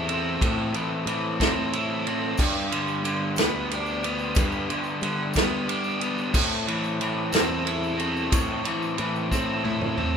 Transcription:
Already playing: E2 A2 E3 E4
0.07 C4 E4 A4, ride
0.41 A2 E3 C4 E4 A4, kick, ride
0.73 E3 C4 E4 A4, ride
1.05 A2 E3 C4 E4 A4, ride
1.38 C4 E4 A4, kick, snare, ride
1.72 E3 C4 E4 A4, ride
2.05 C4 E4 A4, ride
2.37 G2 D3 G3 B3 D4 G4, kick, tambourine, crash
2.54 tambourine
2.71 D3 G3 B3 D4 G4, ride
2.88 tambourine
3.02 D3 G3 B3 D4 G4, ride, tambourine
3.36 D2 G3 B3 D4 G4, snare, ride, tambourine
3.70 G3 B3 D4 G4, ride
3.86 tambourine
4.03 G3 B3 D4 G4, ride, tambourine
4.19 tambourine
4.35 G2 D3 G3 B3, kick, ride, tambourine
4.39 D4 G4
4.52 tambourine
4.68 D3 G3 B3 D4 G4, ride
4.84 tambourine
5.01 D3 G3 B3 D4 G4, ride, tambourine
5.34 D4 G4, kick, snare, ride, tambourine
5.38 G3 B3
5.66 G3 B3 D4 G4, ride
5.84 tambourine
6.00 G3 B3 D4 G4, ride, tambourine
6.18 tambourine
6.33 A2 E3 C4 E4 A4, kick, tambourine, crash
6.52 tambourine
6.67 E3 C4 E4 A4, ride
6.84 tambourine
6.99 E3 C4 E4 A4, ride, tambourine
7.32 E2 C4 E4 A4, snare, ride, tambourine
7.65 E3 C4 E4 A4, ride
7.84 tambourine
7.97 C4 A4, ride, tambourine
8.01 C4 E4
8.17 tambourine
8.31 A2 E3 C4 E4 A4, kick, ride, tambourine
8.64 E3 C4 E4 A4, ride, tambourine
8.82 tambourine
8.96 A2 E3 C4 E4, ride
9.00 A4
9.16 tambourine
9.30 C4 E4 A4, kick, snare, tambourine
9.63 E3 C4 E4 A4, high tom
9.81 mid tom
9.96 C4 E4 A4, mid tom

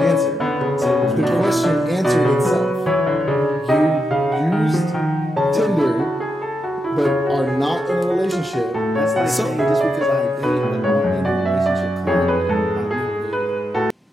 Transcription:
0.00 E3 C#4
0.40 D3 B3
0.61 C#3
0.82 B2 C#4
1.02 A2
1.23 B2 D4
1.43 E4
1.64 D3 D4
2.04 B2 F#4 D5
2.25 C#3
2.45 F#3 B4
2.86 E3 E4 C#5
3.07 D3
3.27 C#3 D4
3.68 C3 D#4 D#5
4.11 C#3 F5
4.32 F#5
4.52 D#3
4.73 F3
4.94 D#3
5.36 C#3 C#4 A5
5.57 D4
5.78 E4
5.99 F#4
6.20 G#4
6.42 A4
6.64 F#4
6.84 E4
7.05 C#3 F4 C#5
7.26 F#4
7.47 G#4
7.69 A4
7.89 G#4
8.10 F#4
8.32 F4
8.53 F#4
8.74 A2 A4
8.95 C#5
9.16 B2 F#5
9.59 C#3 G#4 E5
9.81 D5
10.01 C#5
10.43 B2 B4
10.63 A2
10.84 G#2 C#5
11.04 F#2
11.25 F#4 D5
11.45 E5
11.66 D5
12.07 F2 G#4 C#5
12.28 B4
12.49 G#2 A4
12.91 G#4
13.33 B4
13.74 A2 F#4 A4

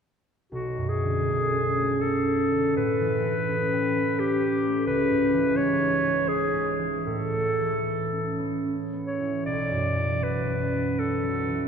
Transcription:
0.52 B1 F#4
0.77 F#2
0.89 G#4
1.02 D3
1.27 A3
1.52 C#4
1.77 A3
2.01 C#4 A4
2.25 A3
2.51 D3
2.76 A2 B4
3.01 E3
3.25 A3
3.48 C#4
3.73 G4
3.97 C#4
4.19 G4
4.41 C#4
4.65 A3
4.86 C#2 B4
5.11 G#2
5.33 E3
5.56 G#3 C#5
5.80 D#4
6.03 G#3
6.28 D#4 G#4
6.53 G#3
6.78 E3
7.06 A2 A4
7.33 A3
7.60 E3
7.86 B3
8.13 C#4
8.39 B3
8.65 C#4
8.93 B3
9.07 C#5
9.20 E3
9.46 B1 D5
9.71 F#2
9.96 E3
10.20 F#3 B4
10.47 C#4
10.73 F#3
10.98 C#4 A4
11.24 F#3
11.48 E3

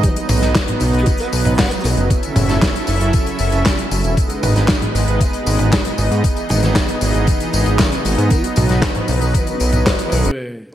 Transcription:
Already playing: D#4 D#5
0.03 F#3 B3 B4, kick, closed hi-hat, tambourine
0.16 closed hi-hat, tambourine
0.29 B1, open hi-hat, mid tom, tambourine
0.41 B1, snare, closed hi-hat, tambourine
0.55 kick, snare, clap, closed hi-hat, tambourine
0.68 closed hi-hat, mid tom
0.80 B1, open hi-hat, tambourine
0.93 B1, closed hi-hat, tambourine
1.06 kick, closed hi-hat, tambourine
1.19 closed hi-hat, tambourine
1.33 B1, open hi-hat, tambourine
1.45 B1, closed hi-hat, mid tom, tambourine
1.58 kick, snare, clap, closed hi-hat, tambourine
1.71 closed hi-hat, tambourine
1.84 B1, open hi-hat, tambourine
1.97 F#1, closed hi-hat, tambourine
2.10 C#4 E4 A4 E5, kick, closed hi-hat, tambourine
2.23 closed hi-hat, tambourine
2.36 F#1, open hi-hat, mid tom, tambourine
2.49 F#1, snare, closed hi-hat, tambourine
2.62 kick, snare, clap, closed hi-hat, tambourine
2.75 closed hi-hat, tambourine
2.87 F#1, open hi-hat, tambourine
3.00 F#1, closed hi-hat, tambourine
3.13 kick, closed hi-hat, tambourine
3.26 closed hi-hat, tambourine
3.39 F#1, open hi-hat, tambourine
3.52 F#1, closed hi-hat, tambourine
3.65 kick, snare, clap, closed hi-hat, tambourine
3.78 closed hi-hat, tambourine
3.91 F#1, open hi-hat, tambourine
4.04 E1, closed hi-hat, tambourine
4.17 G#3 B3 D#4 B4 D#5, kick, closed hi-hat, tambourine
4.30 closed hi-hat, tambourine
4.43 G#1, open hi-hat, mid tom, tambourine
4.56 G#1, snare, closed hi-hat, tambourine
4.68 kick, snare, clap, closed hi-hat, tambourine
4.82 closed hi-hat, mid tom
4.95 G#1, open hi-hat, tambourine
5.07 G#1, closed hi-hat, tambourine
5.20 kick, closed hi-hat, tambourine
5.33 closed hi-hat, tambourine
5.46 G#1, open hi-hat, tambourine
5.59 G#1, closed hi-hat, mid tom, tambourine
5.72 kick, snare, clap, closed hi-hat, tambourine
5.85 closed hi-hat, tambourine
5.98 G#1, open hi-hat, tambourine
6.11 G#2, closed hi-hat, tambourine
6.24 E3 G#4, kick, closed hi-hat, tambourine
6.36 closed hi-hat, tambourine
6.49 G#1, open hi-hat, mid tom, tambourine
6.63 G#1, snare, closed hi-hat, tambourine
6.75 kick, snare, clap, closed hi-hat, tambourine
6.89 closed hi-hat, tambourine
7.01 G#1, open hi-hat, tambourine
7.14 G#1, closed hi-hat, tambourine
7.27 kick, closed hi-hat, tambourine
7.40 closed hi-hat, tambourine
7.53 G#1, open hi-hat, tambourine
7.66 G#1, closed hi-hat, tambourine
7.79 kick, snare, clap, closed hi-hat, tambourine
7.92 closed hi-hat, tambourine
8.05 G#1, open hi-hat, tambourine
8.18 G#2, closed hi-hat, tambourine
8.30 F#3 B4, kick, closed hi-hat, tambourine
8.44 closed hi-hat, tambourine
8.56 B1, open hi-hat, mid tom, tambourine
8.69 B1, snare, closed hi-hat, tambourine
8.82 kick, snare, clap, closed hi-hat, tambourine
8.95 closed hi-hat, mid tom
9.08 B1, open hi-hat, tambourine
9.21 B1, closed hi-hat, tambourine
9.34 kick, closed hi-hat, tambourine
9.47 closed hi-hat, tambourine
9.60 B1, open hi-hat, tambourine
9.72 B1, closed hi-hat, mid tom, tambourine
9.86 kick, snare, clap, closed hi-hat, tambourine
9.99 closed hi-hat, tambourine
10.12 B1, open hi-hat, tambourine
10.25 F#1, closed hi-hat, tambourine

